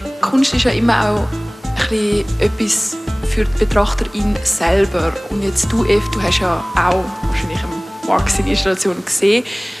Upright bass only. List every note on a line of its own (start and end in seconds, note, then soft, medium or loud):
0.53 0.67 A1 medium
0.69 1.45 A1 medium
1.65 1.78 A1 medium
2.12 2.26 G1 medium
2.28 2.42 A1 medium
3.07 3.21 F1 medium
3.23 4.00 F1 medium
4.19 4.33 F1 medium
4.66 4.81 C2 medium
4.83 4.97 C2 medium
5.31 5.58 C2 medium
5.63 5.77 A1 medium
5.78 6.55 A1 medium
6.75 6.89 A1 medium
7.23 7.37 G1 loud
7.39 7.53 A1 medium
8.19 8.33 G1 medium
8.35 8.68 G1 medium